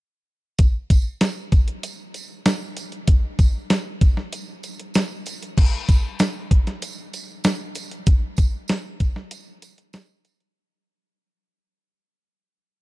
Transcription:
0.59 kick, closed hi-hat, tambourine
0.90 kick, closed hi-hat, tambourine
1.21 snare, closed hi-hat, tambourine
1.52 kick, closed hi-hat, tambourine
1.68 closed hi-hat
1.83 closed hi-hat, tambourine
2.14 closed hi-hat, tambourine
2.46 snare, closed hi-hat, tambourine
2.77 closed hi-hat, tambourine
2.92 closed hi-hat
3.08 kick, closed hi-hat, tambourine
3.39 kick, closed hi-hat, tambourine
3.70 snare, closed hi-hat, tambourine
4.01 kick, closed hi-hat, tambourine
4.17 snare
4.32 closed hi-hat, tambourine
4.63 closed hi-hat, tambourine
4.80 closed hi-hat
4.94 snare, closed hi-hat, tambourine
5.26 closed hi-hat, tambourine
5.43 closed hi-hat
5.57 kick, crash, tambourine
5.88 kick, closed hi-hat, tambourine
6.19 snare, closed hi-hat, tambourine
6.51 kick, closed hi-hat
6.67 snare, closed hi-hat
6.82 closed hi-hat, tambourine
7.13 closed hi-hat, tambourine
7.44 snare, closed hi-hat, tambourine
7.75 closed hi-hat, tambourine
7.91 closed hi-hat
8.06 kick, closed hi-hat, tambourine
8.37 kick, closed hi-hat, tambourine
8.68 snare, closed hi-hat, tambourine
9.00 kick, closed hi-hat, tambourine
9.16 snare
9.31 closed hi-hat, tambourine
9.62 closed hi-hat, tambourine
9.78 closed hi-hat
9.93 snare, closed hi-hat, tambourine
10.25 closed hi-hat, tambourine
10.40 closed hi-hat

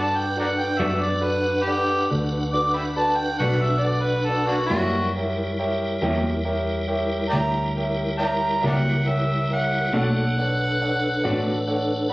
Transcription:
Already playing: G2 D4 F#4 A4 B4 D5 F#5 A5
0.17 G5
0.36 F#4 A4 A#4 B4 D5 F#5
0.59 G5
0.78 F#2 G3 B3 D4 F#4 A4 B4 D5 E5
1.01 D5
1.21 F#4 A4 B4 D5
1.63 G4 A4 B4 D5 F#5
2.10 D2 F#4 A4 B4 D5
2.53 F#4 A4 B4 D5 D6
2.74 E5 G5 B5
2.96 F#4 A4 B4 D5 A5
3.16 G5
3.39 B1 G3 B3 D4 F#4 A4 B4 D5 F#5
3.62 E5
3.80 D5
3.84 F#4 A4 B4 D5
4.02 B4
4.25 A4 D5
4.29 F#4 A4 B4
4.47 A#3 D4 F#4
4.66 F#3 A#3 E4 F#4 A#4
4.71 F#2 G3 E4 G4 A#4 C#5 E5
5.16 G4 A#4 C#5 E5
5.59 G4 A#4 C#5 E5
6.01 E2 F#3 A#3 E4 G4 A#4 C#5 E5
6.45 G4 A#4 C#5 E5
6.88 G4 A#4 C#5 E5
7.30 D2 G4 A#4 C#5 D5 E5 G5 A#5
7.76 G4 A#4 C#5 E5
8.18 G4 A#4 C#5 D5 E5 G5 A#5
8.61 C#2 E4 G4 A#4 C#5 E5
8.65 F#3 A#3 A#4 D5 F#5
9.06 G4 A#4 C#5 E5
9.51 G4 A#4 C#5 E5 F#5
9.93 B1 B2 A3 A#3 D4 D#4 F#4 A4 C#5 D5 F#5
10.38 D4 A4 B4 C#5 D5 F#5
10.81 A4 C#5 D5 F#5
11.24 A1 B2 A3 D4 F#4 A4 C#5 D5 F#5
11.67 A4 C#5 D5 F#5
12.08 A4 C#5 D5 F#5

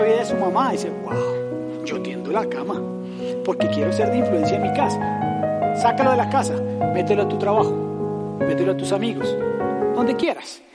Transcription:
Already playing: C#3 F#3 G#3 F#4 D#5 F5 F#5
0.30 F#3 C#5
0.72 G#3
1.11 B2 B4
1.51 D#4
1.92 F#3
2.35 B3
2.74 F#3
3.19 B3
3.60 G#2 D#5
3.82 C#5
4.01 B3 F5
4.21 D#5
4.43 D#3 F5
4.62 F#5
4.81 G#3 A#5
5.01 G#5
5.21 D#3 F#5
5.43 D#5
5.62 G#3 F5
5.81 F#5
6.02 G#2 G#5
6.42 B3
6.81 D#3 F5
7.19 G#3 F#4
7.57 D#3 G#4
8.00 G#3
8.41 C#3 C#5
8.82 F#4
9.20 G#3 B4
9.40 A#4
9.60 C#4 F#4
9.81 G#4
10.01 G#3 A#4

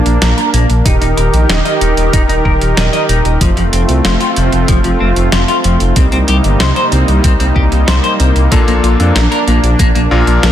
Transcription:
Already playing: A#3 D4
0.06 A#1, closed hi-hat
0.22 A#1 A#4, snare, closed hi-hat
0.37 A#4, closed hi-hat
0.54 A#1 A#3, closed hi-hat
0.70 A#1, closed hi-hat
0.85 D#1 D#3 D#4 G4 A#4, kick, closed hi-hat
1.01 D#1 D#4, closed hi-hat
1.17 D#1 A#4, closed hi-hat
1.33 A#1, closed hi-hat
1.49 D#1 D#5, snare, closed hi-hat
1.65 D#5, closed hi-hat
1.81 D#1 D#4, closed hi-hat
1.97 D#1, closed hi-hat
2.13 D#1 D#4, kick, closed hi-hat
2.29 D#1 D#4, closed hi-hat
2.45 D#1 A#4, kick
2.61 D#1, closed hi-hat
2.77 D#1 D#5, snare, closed hi-hat
2.93 D#5, closed hi-hat
3.09 D#1 D#4, closed hi-hat
3.25 D#1, closed hi-hat
3.41 F1 F3 A3 C4 F4, kick, closed hi-hat
3.57 F1 F3, closed hi-hat
3.73 F1 C4, closed hi-hat
3.89 C2, closed hi-hat
4.05 F1 F4, snare, closed hi-hat
4.20 F4, closed hi-hat
4.36 F1 F3, closed hi-hat
4.52 F1, closed hi-hat
4.68 F1 F3, kick, closed hi-hat
4.84 F1 F3, closed hi-hat
5.00 F1 C4
5.16 F1, closed hi-hat
5.32 F1 F4, snare, closed hi-hat
5.48 F4, closed hi-hat
5.64 F1 F3, closed hi-hat
5.80 F1, closed hi-hat
5.96 C2 C3 G3 A#3 C4 D#4, kick, closed hi-hat
6.12 C2 C4, closed hi-hat
6.28 C2 G4, closed hi-hat
6.44 G1, closed hi-hat
6.60 C2 C5, snare, closed hi-hat
6.76 C5, closed hi-hat
6.92 C2 C4, closed hi-hat
7.08 C2, closed hi-hat
7.24 C2 C4, kick, closed hi-hat
7.40 C2 C4, closed hi-hat
7.56 C2 G4, kick
7.72 C2, closed hi-hat
7.87 C2 C5, snare, closed hi-hat
8.04 C5, closed hi-hat
8.20 C2 C4, closed hi-hat
8.36 C2, closed hi-hat
8.51 A#1 A#2 A#3 D4 F4 A4, kick, closed hi-hat
8.67 A#1 A#3, closed hi-hat
8.83 A#1 F4, closed hi-hat
9.00 F2 A#2 A#3 D4 F4 A4, closed hi-hat
9.15 A#1 A#4, snare, closed hi-hat
9.32 A#4, closed hi-hat
9.47 A#1 A#3, closed hi-hat
9.63 A#1, closed hi-hat
9.79 A#1 A#3, kick, closed hi-hat
9.95 A#1 A#3, closed hi-hat
10.11 A#1 A#2 A#3 D4 F4 A#4
10.27 A#1, closed hi-hat
10.43 A#1 A#4, snare, closed hi-hat

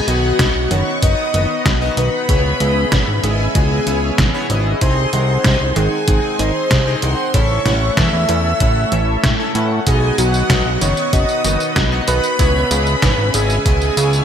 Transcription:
Already playing: B3 B4 D#5 F#5
0.08 B1 D#3 B3 D#4 F#4 F#5, closed hi-hat
0.39 B1 F#3 B3 D#4 F#4 D#5, kick, snare, closed hi-hat
0.55 B1
0.71 F#1 D#3 B3 D#4 F#4 C#5 F#5 C#6, closed hi-hat
1.02 F#1 B2 B3 D#4 F#4 D#5 F#5 D#6, kick, closed hi-hat
1.34 F#1 D#3 B3 D#4 F#4 D#5, closed hi-hat
1.66 B1 F#3, kick, snare, closed hi-hat
1.82 B3 D#4 F#4 D#5
1.97 B1 D#3 B3 D#4 F#4 B4 F#5 B5, closed hi-hat
2.29 C#2 B2 B3 C#4 E4 G#4 C#5 E5, kick, closed hi-hat
2.60 C#2 C#3 B3 E4 G#4 D#5, closed hi-hat
2.92 G#1 E3 B3 E4 G#4 C#5, kick, snare, closed hi-hat
3.08 G#1
3.23 G#1 C#3 B3 E4 G#4 D#5 G#5, closed hi-hat
3.55 C#2 B2 B3 E4 G#4 D#5 G#5, kick, closed hi-hat
3.86 C#2 C#3 B3 E4 G#4 C#5, closed hi-hat
4.18 G#1 E3, kick, snare, closed hi-hat
4.34 B3 E4 G#4 C#5
4.50 G#1 C#3 B3 E4 G#4 D#5, closed hi-hat
4.81 C2 C3 C4 D#4 G#4 C5 D#5 C6, kick, closed hi-hat
5.13 C2 D#3 C4 D#4 G#4 C5 F#5 C6, closed hi-hat
5.44 C2 G#3 C4 D#4 G#4 D#5, kick, snare, closed hi-hat
5.60 C2
5.76 G#1 D#3 C4 D#4 G#4 F#5 G#5, closed hi-hat
6.08 G#1 C3 C4 D#4 G#4 F#5 G#5, kick, closed hi-hat
6.39 G#1 D#3 C4 D#4 G#4 C5 D#5 C6, closed hi-hat
6.71 C2 G#3, kick, snare, closed hi-hat
6.87 C4 D#4 G#4 D#5
7.02 C2 D#3 C4 D#4 G#4 C5 F#5 C6, closed hi-hat
7.34 A1 C#3 A3 C#4 E4 A4 C#5 E5 C#6, kick, closed hi-hat
7.66 A1 E3 C#4 E4 A4 F#5, snare, closed hi-hat
7.97 E2 A3 C#4 E4 A4 E5 E6, kick, snare, closed hi-hat
8.13 E2
8.29 E2 E3 C#4 E4 A4 F#5, closed hi-hat
8.60 A1 C#3 C#4 E4 A4 F#5, kick, closed hi-hat
8.92 A1 E3 C#4 E4 A4 E5, closed hi-hat
9.24 A2 A3, kick, snare, closed hi-hat
9.39 C#4 E4 A4 E5
9.55 A2 E3 C#4 E4 A4 F#5, closed hi-hat
9.87 B1 B2 B3 D#4 F#4 G#4 B4 D#5 F#5 G#5, kick, closed hi-hat, tambourine
10.18 B1 D#3 B3 D#4 F#4 F#5, closed hi-hat, tambourine
10.34 tambourine
10.50 B1 F#3 B3 D#4 F#4 D#5, kick, snare, closed hi-hat, tambourine
10.66 B1
10.81 F#1 D#3 B3 D#4 F#4 C#5 F#5 C#6, closed hi-hat, tambourine
10.97 tambourine
11.13 F#1 B2 B3 D#4 F#4 D#5 F#5 D#6, kick, closed hi-hat, tambourine
11.29 tambourine
11.44 F#1 D#3 B3 D#4 F#4 D#5, closed hi-hat, tambourine
11.60 tambourine
11.76 B1 F#3, kick, snare, closed hi-hat, tambourine
11.92 B3 D#4 F#4 D#5
12.08 B1 D#3 B3 D#4 F#4 B4 F#5 B5, closed hi-hat, tambourine
12.23 tambourine
12.39 C#2 B2 B3 C#4 E4 G#4 C#5 E5, kick, closed hi-hat, tambourine
12.71 C#2 C#3 B3 E4 G#4 D#5, closed hi-hat, tambourine
12.87 tambourine
13.02 G#1 E3 B3 E4 G#4 C#5, kick, snare, closed hi-hat, tambourine
13.18 G#1
13.34 G#1 C#3 B3 E4 G#4 D#5 G#5, closed hi-hat, tambourine
13.50 tambourine
13.66 C#2 B2 B3 E4 G#4 D#5 G#5, kick, closed hi-hat, tambourine
13.82 tambourine
13.97 C#2 C#3 B3 E4 G#4 C#5, closed hi-hat, tambourine
14.13 tambourine

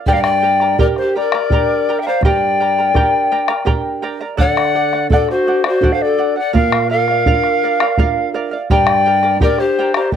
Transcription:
0.06 G2 G4 A#4 D5 G5 A#5, bombo low
0.13 D5 F5
0.20 D5 G5, bombo rim
0.42 A#4 D5 G5 A#5
0.60 A#4 D5 A#5, bombo rim
0.78 D4 G4 A#4 D5 G5 A#5, bombo low
0.96 C5, bombo rim
1.01 G4
1.16 A#4 D5 G5 A#5
1.32 A#4 D5 A#5, bombo rim
1.50 D4 G4 A#4 D5 G5 A#5, bombo low
1.89 A#4 D5 G5 A#5
1.99 E5 G5
2.06 A#4 C5 D5 F5 A#5
2.21 G2 G4 G5, bombo rim, bombo low
2.25 A#4 D5 A#5
2.60 A#4 D5 G5 A#5
2.78 A#4 D5 A#5
2.94 D4 G4 A#4 D5 G5 A#5, bombo rim, bombo low
3.31 A#4 D5 G5 A#5
3.48 A#4 D5 A#5, bombo rim
3.65 D4 G4 A#4 D5 G5 A#5, bombo rim, bombo low
4.02 A#4 D5 G5 A#5
4.21 A#4 D5 A#5
4.37 D3 A4 D5 F#5, bombo low
4.57 bombo rim
4.75 A4 D5 F#5
4.93 D5 F#5, bombo rim
5.10 D4 F#4 A4 D5 F#5, bombo low
5.29 F#4 C5, bombo rim
5.47 A4 D5 F#5
5.64 C5 D5 F#5, bombo rim
5.68 F#4
5.81 D4 F#4 A4 D5 F#5, bombo low
5.92 C5 F5
6.02 A4 D5
6.18 A4 D5 F#5
6.36 D5 F#5
6.53 A#2 A#4 D5 F5, bombo low
6.72 bombo rim
6.90 A#4 D5 F5
7.08 D5 F5, bombo rim
7.26 D4 F4 A#4 D5 F5, bombo low
7.44 bombo rim
7.63 A#4 D5 F5
7.80 D5 F5, bombo rim
7.98 D4 F4 A#4 D5 F5, bombo low
8.34 A#4 D5 F5
8.51 D5 F5
8.70 G2 G4 A#4 D5 G5 A#5, bombo low
8.87 bombo rim
9.06 A#4 D5 G5 A#5
9.23 A#4 D5 A#5, bombo rim
9.40 D4 G4 A#4 D5 G5 A#5, bombo low
9.58 G4 C5, bombo rim
9.79 A#4 D5 G5 A#5
9.94 G4 A#4 C5 D5 A#5, bombo rim
10.12 D4 G4 A#4 D5, bombo low

